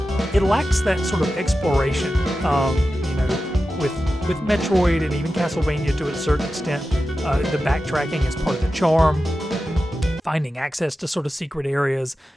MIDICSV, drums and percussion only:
0, 0, Header, 1, 2, 480
1, 0, Start_track
1, 0, Tempo, 517688
1, 657, Time_signature, 4, 2, 24, 8
1, 9457, End_track
2, 0, Start_track
2, 0, Title_t, "Drums"
2, 79, Note_on_c, 9, 42, 54
2, 172, Note_off_c, 9, 42, 0
2, 176, Note_on_c, 9, 38, 115
2, 269, Note_off_c, 9, 38, 0
2, 316, Note_on_c, 9, 36, 106
2, 319, Note_on_c, 9, 42, 34
2, 408, Note_off_c, 9, 36, 0
2, 412, Note_off_c, 9, 42, 0
2, 414, Note_on_c, 9, 46, 76
2, 506, Note_off_c, 9, 46, 0
2, 562, Note_on_c, 9, 42, 56
2, 655, Note_off_c, 9, 42, 0
2, 657, Note_on_c, 9, 36, 104
2, 657, Note_on_c, 9, 42, 81
2, 749, Note_off_c, 9, 36, 0
2, 750, Note_off_c, 9, 42, 0
2, 801, Note_on_c, 9, 42, 33
2, 894, Note_off_c, 9, 42, 0
2, 903, Note_on_c, 9, 42, 67
2, 995, Note_off_c, 9, 42, 0
2, 1038, Note_on_c, 9, 42, 55
2, 1130, Note_off_c, 9, 42, 0
2, 1139, Note_on_c, 9, 38, 104
2, 1231, Note_off_c, 9, 38, 0
2, 1278, Note_on_c, 9, 42, 34
2, 1371, Note_off_c, 9, 42, 0
2, 1374, Note_on_c, 9, 36, 89
2, 1385, Note_on_c, 9, 42, 68
2, 1467, Note_off_c, 9, 36, 0
2, 1477, Note_off_c, 9, 42, 0
2, 1517, Note_on_c, 9, 42, 45
2, 1609, Note_off_c, 9, 42, 0
2, 1612, Note_on_c, 9, 36, 85
2, 1614, Note_on_c, 9, 42, 84
2, 1705, Note_off_c, 9, 36, 0
2, 1706, Note_off_c, 9, 42, 0
2, 1766, Note_on_c, 9, 38, 34
2, 1855, Note_on_c, 9, 42, 89
2, 1858, Note_off_c, 9, 38, 0
2, 1947, Note_off_c, 9, 42, 0
2, 1993, Note_on_c, 9, 36, 96
2, 1997, Note_on_c, 9, 42, 57
2, 2086, Note_off_c, 9, 36, 0
2, 2090, Note_off_c, 9, 42, 0
2, 2096, Note_on_c, 9, 38, 107
2, 2189, Note_off_c, 9, 38, 0
2, 2236, Note_on_c, 9, 42, 36
2, 2329, Note_off_c, 9, 42, 0
2, 2331, Note_on_c, 9, 46, 77
2, 2424, Note_off_c, 9, 46, 0
2, 2482, Note_on_c, 9, 42, 59
2, 2573, Note_on_c, 9, 36, 113
2, 2574, Note_off_c, 9, 42, 0
2, 2575, Note_on_c, 9, 42, 75
2, 2666, Note_off_c, 9, 36, 0
2, 2667, Note_off_c, 9, 42, 0
2, 2717, Note_on_c, 9, 42, 34
2, 2810, Note_off_c, 9, 42, 0
2, 2815, Note_on_c, 9, 42, 68
2, 2908, Note_off_c, 9, 42, 0
2, 2952, Note_on_c, 9, 42, 46
2, 2957, Note_on_c, 9, 36, 72
2, 3045, Note_off_c, 9, 42, 0
2, 3050, Note_off_c, 9, 36, 0
2, 3053, Note_on_c, 9, 38, 102
2, 3146, Note_off_c, 9, 38, 0
2, 3191, Note_on_c, 9, 42, 33
2, 3284, Note_off_c, 9, 42, 0
2, 3289, Note_on_c, 9, 36, 84
2, 3295, Note_on_c, 9, 42, 66
2, 3382, Note_off_c, 9, 36, 0
2, 3387, Note_off_c, 9, 42, 0
2, 3430, Note_on_c, 9, 42, 43
2, 3523, Note_off_c, 9, 42, 0
2, 3526, Note_on_c, 9, 42, 89
2, 3619, Note_off_c, 9, 42, 0
2, 3669, Note_on_c, 9, 42, 37
2, 3762, Note_off_c, 9, 42, 0
2, 3771, Note_on_c, 9, 36, 89
2, 3774, Note_on_c, 9, 42, 86
2, 3864, Note_off_c, 9, 36, 0
2, 3866, Note_off_c, 9, 42, 0
2, 3915, Note_on_c, 9, 42, 56
2, 4007, Note_off_c, 9, 42, 0
2, 4160, Note_on_c, 9, 38, 71
2, 4252, Note_off_c, 9, 38, 0
2, 4255, Note_on_c, 9, 38, 92
2, 4348, Note_off_c, 9, 38, 0
2, 4398, Note_on_c, 9, 38, 97
2, 4490, Note_off_c, 9, 38, 0
2, 4491, Note_on_c, 9, 36, 88
2, 4491, Note_on_c, 9, 42, 74
2, 4584, Note_off_c, 9, 36, 0
2, 4584, Note_off_c, 9, 42, 0
2, 4633, Note_on_c, 9, 42, 33
2, 4726, Note_off_c, 9, 42, 0
2, 4735, Note_on_c, 9, 42, 62
2, 4828, Note_off_c, 9, 42, 0
2, 4872, Note_on_c, 9, 42, 43
2, 4965, Note_off_c, 9, 42, 0
2, 4971, Note_on_c, 9, 38, 99
2, 5064, Note_off_c, 9, 38, 0
2, 5110, Note_on_c, 9, 42, 35
2, 5203, Note_off_c, 9, 42, 0
2, 5210, Note_on_c, 9, 36, 84
2, 5215, Note_on_c, 9, 42, 68
2, 5302, Note_off_c, 9, 36, 0
2, 5308, Note_off_c, 9, 42, 0
2, 5350, Note_on_c, 9, 42, 43
2, 5443, Note_off_c, 9, 42, 0
2, 5448, Note_on_c, 9, 42, 82
2, 5450, Note_on_c, 9, 36, 77
2, 5541, Note_off_c, 9, 42, 0
2, 5543, Note_off_c, 9, 36, 0
2, 5585, Note_on_c, 9, 42, 35
2, 5599, Note_on_c, 9, 38, 34
2, 5678, Note_off_c, 9, 42, 0
2, 5692, Note_off_c, 9, 38, 0
2, 5692, Note_on_c, 9, 42, 79
2, 5784, Note_off_c, 9, 42, 0
2, 5832, Note_on_c, 9, 36, 94
2, 5834, Note_on_c, 9, 42, 50
2, 5925, Note_off_c, 9, 36, 0
2, 5927, Note_off_c, 9, 42, 0
2, 5929, Note_on_c, 9, 38, 109
2, 6022, Note_off_c, 9, 38, 0
2, 6074, Note_on_c, 9, 42, 37
2, 6166, Note_off_c, 9, 42, 0
2, 6173, Note_on_c, 9, 46, 71
2, 6266, Note_off_c, 9, 46, 0
2, 6317, Note_on_c, 9, 42, 53
2, 6409, Note_off_c, 9, 42, 0
2, 6411, Note_on_c, 9, 42, 77
2, 6413, Note_on_c, 9, 36, 88
2, 6504, Note_off_c, 9, 42, 0
2, 6505, Note_off_c, 9, 36, 0
2, 6550, Note_on_c, 9, 42, 32
2, 6642, Note_off_c, 9, 42, 0
2, 6655, Note_on_c, 9, 42, 70
2, 6747, Note_off_c, 9, 42, 0
2, 6794, Note_on_c, 9, 42, 44
2, 6799, Note_on_c, 9, 36, 72
2, 6887, Note_off_c, 9, 42, 0
2, 6891, Note_off_c, 9, 36, 0
2, 6893, Note_on_c, 9, 38, 96
2, 6985, Note_off_c, 9, 38, 0
2, 7033, Note_on_c, 9, 42, 31
2, 7126, Note_off_c, 9, 42, 0
2, 7131, Note_on_c, 9, 36, 84
2, 7135, Note_on_c, 9, 42, 62
2, 7224, Note_off_c, 9, 36, 0
2, 7228, Note_off_c, 9, 42, 0
2, 7272, Note_on_c, 9, 42, 43
2, 7364, Note_off_c, 9, 42, 0
2, 7372, Note_on_c, 9, 42, 86
2, 7465, Note_off_c, 9, 42, 0
2, 7512, Note_on_c, 9, 42, 33
2, 7526, Note_on_c, 9, 38, 36
2, 7605, Note_off_c, 9, 42, 0
2, 7615, Note_on_c, 9, 36, 82
2, 7618, Note_on_c, 9, 42, 80
2, 7619, Note_off_c, 9, 38, 0
2, 7708, Note_off_c, 9, 36, 0
2, 7711, Note_off_c, 9, 42, 0
2, 7761, Note_on_c, 9, 42, 54
2, 7853, Note_off_c, 9, 42, 0
2, 7854, Note_on_c, 9, 38, 111
2, 7947, Note_off_c, 9, 38, 0
2, 7993, Note_on_c, 9, 36, 88
2, 7993, Note_on_c, 9, 42, 36
2, 8086, Note_off_c, 9, 36, 0
2, 8086, Note_off_c, 9, 42, 0
2, 8088, Note_on_c, 9, 46, 77
2, 8181, Note_off_c, 9, 46, 0
2, 8237, Note_on_c, 9, 42, 51
2, 8329, Note_off_c, 9, 42, 0
2, 8333, Note_on_c, 9, 42, 77
2, 8335, Note_on_c, 9, 36, 101
2, 8426, Note_off_c, 9, 42, 0
2, 8427, Note_off_c, 9, 36, 0
2, 8476, Note_on_c, 9, 42, 31
2, 8568, Note_off_c, 9, 42, 0
2, 8578, Note_on_c, 9, 42, 69
2, 8670, Note_off_c, 9, 42, 0
2, 8715, Note_on_c, 9, 42, 51
2, 8808, Note_off_c, 9, 42, 0
2, 8816, Note_on_c, 9, 38, 98
2, 8908, Note_off_c, 9, 38, 0
2, 8955, Note_on_c, 9, 42, 35
2, 9048, Note_off_c, 9, 42, 0
2, 9053, Note_on_c, 9, 36, 95
2, 9057, Note_on_c, 9, 42, 74
2, 9146, Note_off_c, 9, 36, 0
2, 9150, Note_off_c, 9, 42, 0
2, 9197, Note_on_c, 9, 42, 42
2, 9290, Note_off_c, 9, 42, 0
2, 9292, Note_on_c, 9, 42, 83
2, 9294, Note_on_c, 9, 36, 82
2, 9384, Note_off_c, 9, 42, 0
2, 9386, Note_off_c, 9, 36, 0
2, 9457, End_track
0, 0, End_of_file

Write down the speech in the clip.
it lacks that sort of exploration. Um, you know, with with Metroid and even Castlevania to a certain extent, uh, the backtracking is part of the charm finding access to sort of secret areas